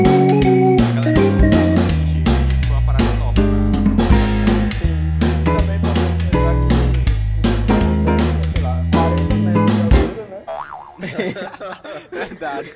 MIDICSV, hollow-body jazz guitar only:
0, 0, Header, 1, 2, 480
1, 0, Start_track
1, 0, Tempo, 370370
1, 1498, Time_signature, 4, 2, 24, 8
1, 15954, End_track
2, 0, Start_track
2, 0, Title_t, "Hollow-body jazz guitar"
2, 0, Program_c, 0, 26
2, 0, Note_on_c, 0, 54, 60
2, 0, Note_on_c, 0, 60, 63
2, 927, Note_off_c, 0, 54, 0
2, 931, Note_off_c, 0, 60, 0
2, 1500, Note_on_c, 0, 51, 65
2, 1510, Note_on_c, 0, 61, 62
2, 1516, Note_on_c, 0, 67, 71
2, 1520, Note_on_c, 0, 72, 74
2, 2834, Note_off_c, 0, 51, 0
2, 2839, Note_off_c, 0, 61, 0
2, 2842, Note_off_c, 0, 67, 0
2, 2844, Note_off_c, 0, 72, 0
2, 4371, Note_on_c, 0, 56, 52
2, 4376, Note_on_c, 0, 62, 60
2, 4385, Note_on_c, 0, 67, 62
2, 5099, Note_off_c, 0, 56, 0
2, 5102, Note_off_c, 0, 62, 0
2, 5106, Note_off_c, 0, 67, 0
2, 5329, Note_on_c, 0, 56, 55
2, 5340, Note_on_c, 0, 60, 54
2, 5343, Note_on_c, 0, 65, 58
2, 5343, Note_on_c, 0, 70, 64
2, 6058, Note_off_c, 0, 56, 0
2, 6064, Note_off_c, 0, 60, 0
2, 6065, Note_off_c, 0, 65, 0
2, 6065, Note_off_c, 0, 70, 0
2, 7078, Note_on_c, 0, 52, 64
2, 7084, Note_on_c, 0, 62, 65
2, 7087, Note_on_c, 0, 68, 62
2, 7095, Note_on_c, 0, 71, 67
2, 7228, Note_off_c, 0, 52, 0
2, 7231, Note_off_c, 0, 62, 0
2, 7232, Note_off_c, 0, 68, 0
2, 7236, Note_off_c, 0, 71, 0
2, 8208, Note_on_c, 0, 52, 56
2, 8210, Note_on_c, 0, 62, 61
2, 8221, Note_on_c, 0, 68, 55
2, 8223, Note_on_c, 0, 71, 60
2, 8939, Note_off_c, 0, 52, 0
2, 8940, Note_off_c, 0, 62, 0
2, 8946, Note_off_c, 0, 68, 0
2, 8947, Note_off_c, 0, 71, 0
2, 9974, Note_on_c, 0, 56, 66
2, 9978, Note_on_c, 0, 60, 63
2, 9980, Note_on_c, 0, 65, 64
2, 9985, Note_on_c, 0, 70, 60
2, 10418, Note_off_c, 0, 56, 0
2, 10419, Note_off_c, 0, 60, 0
2, 10420, Note_off_c, 0, 65, 0
2, 10423, Note_off_c, 0, 70, 0
2, 10454, Note_on_c, 0, 56, 67
2, 10461, Note_on_c, 0, 60, 59
2, 10469, Note_on_c, 0, 65, 67
2, 10469, Note_on_c, 0, 70, 75
2, 10598, Note_off_c, 0, 56, 0
2, 10601, Note_off_c, 0, 60, 0
2, 10606, Note_off_c, 0, 65, 0
2, 10606, Note_off_c, 0, 70, 0
2, 11581, Note_on_c, 0, 52, 50
2, 11584, Note_on_c, 0, 62, 52
2, 11594, Note_on_c, 0, 68, 52
2, 11596, Note_on_c, 0, 71, 61
2, 12309, Note_off_c, 0, 52, 0
2, 12310, Note_off_c, 0, 62, 0
2, 12315, Note_off_c, 0, 68, 0
2, 12316, Note_off_c, 0, 71, 0
2, 12374, Note_on_c, 0, 52, 59
2, 12383, Note_on_c, 0, 62, 64
2, 12383, Note_on_c, 0, 68, 56
2, 12389, Note_on_c, 0, 71, 65
2, 12520, Note_off_c, 0, 52, 0
2, 12524, Note_off_c, 0, 62, 0
2, 12524, Note_off_c, 0, 68, 0
2, 12528, Note_off_c, 0, 71, 0
2, 12866, Note_on_c, 0, 51, 62
2, 12868, Note_on_c, 0, 61, 52
2, 12877, Note_on_c, 0, 67, 63
2, 12877, Note_on_c, 0, 72, 63
2, 13007, Note_off_c, 0, 51, 0
2, 13008, Note_off_c, 0, 61, 0
2, 13012, Note_off_c, 0, 67, 0
2, 13012, Note_off_c, 0, 72, 0
2, 15954, End_track
0, 0, End_of_file